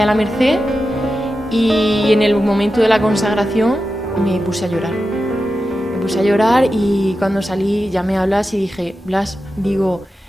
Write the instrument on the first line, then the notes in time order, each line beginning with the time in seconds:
grand piano
Already playing: C#2 G#3 D#4 G#4 D#5 F5
0.15 A#3
0.33 C4
0.51 C#4
0.68 C4
0.92 C#2 D#4
0.97 G#4 D#5
1.01 C#4 F5
1.70 D#4
1.92 C#2 E4
1.98 A4 D#5
2.02 C#4 A5
2.74 B3
2.98 C#2 E4
3.02 A4 D#5
3.08 G3 A5
4.04 G2 G4
4.09 A#4 D5
4.15 F3 A5
4.73 G3
4.92 A3
5.12 C4
5.30 A#3
5.71 G3
6.12 F3
6.43 E2 F#4
6.49 G4 D5
6.53 E3 A5
9.23 D2
9.63 D4 F#4 A4 B4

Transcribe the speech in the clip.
de la Merced y en el momento de la consagración me puse a llorar. Me puse a llorar y cuando salí ya me hablas y dije, Blas, digo,